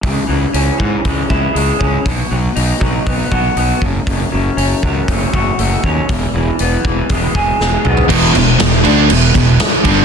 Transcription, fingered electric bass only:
X:1
M:4/4
L:1/8
Q:1/4=119
K:E
V:1 name="Fingered electric bass" clef=bass
C,, C,, C,, G,, C,, C,, C,, C,, | B,,, B,,, B,,, B,,, B,,, B,,, B,,, F,,, | F,,, F,,, F,,, C,, F,,, F,,, F,,, D,, | E,,, E,,, E,,, E,,, E,,, E,,, E,,, B,,, |
E,,, E,,, E,,, =D,, E,,, E,,, z =G,,, |]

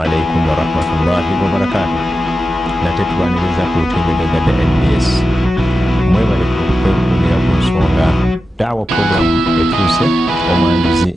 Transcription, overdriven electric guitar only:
X:1
M:4/4
L:1/16
Q:1/4=108
K:E
V:1 name="Overdriven electric guitar"
[B,EG]3 [EG] [B,EG]2 [B,EG]2 [B,EG]2 [B,EG]2 [B,EG]2 [B,EG] [EG] | [B,EG]3 [EG] [B,EG]2 [B,EG]2 [B,EG]2 [B,EG]2 [B,EG]2 [B,EG] [EG] | [F,B,E]3 [B,E] [F,B,E]2 [F,B,E]2 [F,B,E]2 [F,B,E]2 [F,B,E]2 [F,B,E] [B,E] | [F,B,E]3 [B,E] [F,B,E]2 [F,B,E]2 [F,B,E]2 [F,B,E]2 z4 |
[B,EG]2 [B,E]2 [B,E]2 [B,EG]2 [B,E]2 [B,EG]2 [B,E]2 [B,E]2 |]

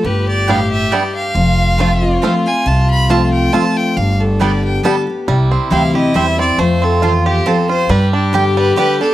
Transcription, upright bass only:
X:1
M:3/4
L:1/8
Q:"Swing" 1/4=138
K:Gmix
V:1 name="Upright bass" clef=bass
G,,,6 | F,,,6 | C,,6 | G,,,6 |
C,,2 D,,2 E,,2 | F,,6 | G,,6 |]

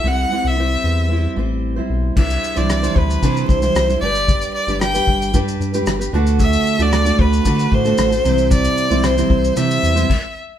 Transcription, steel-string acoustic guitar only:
X:1
M:4/4
L:1/16
Q:1/4=113
K:Clyd
V:1 name="Steel-string acoustic guitar"
[G,CEc]2 [G,CEc]2 [G,CEc]4 [G,CEc]2 [G,CEc]3 [G,CEc]3 | [G,DEc]3 [C,E,G,DEc]2 [C,E,G,DEc]3 [C,E,G,DEc]3 [C,E,G,DEc]2 [G,DEc] [G,DGB]2- | [G,DGB]3 [G,DGB]2 [G,DGB]3 [G,DGB]3 [G,DGB]2 [DGB] [D,A,DFA]2- | [D,A,DFA]3 [D,A,DFA]2 [D,A,DFA]3 [D,A,DFA]3 [D,A,DFA]2 [DFA] [C,E,G,CEc]2- |
[C,E,G,CEc]3 [C,E,G,CEc]2 [C,E,G,CEc]3 [C,E,G,CEc]3 [C,E,G,CEc] z4 |]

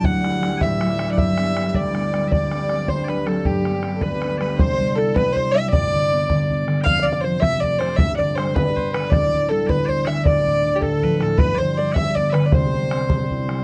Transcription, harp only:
X:1
M:6/8
L:1/8
Q:3/8=106
K:G
V:1 name="Harp" clef=bass
D,, [F,DE] [F,DE] A,, [F,DE] [F,DE] | G,, [G,B,D] [G,B,D] D,, [G,B,D] [G,B,D] | D,, [G,CD] [G,CD] D,, [F,CD] [F,CD] | G,, [G,B,D] [G,D] D,, [G,B,D] [G,B,D] |
[K:C] [C,,C,] G, E G, G G, | [G,,,G,,] D, B, D, D D, | [F,,,F,,] C, F, C, A, C, | [G,,,G,,] D, G, D, B, D, |
[D,,,D,,] D, G, D, B, D, | [D,,,D,,] A,, D, A,, F, A,, | [G,,,G,,] D, G, D, B, D, | [C,,C,] G, C G, E G, |]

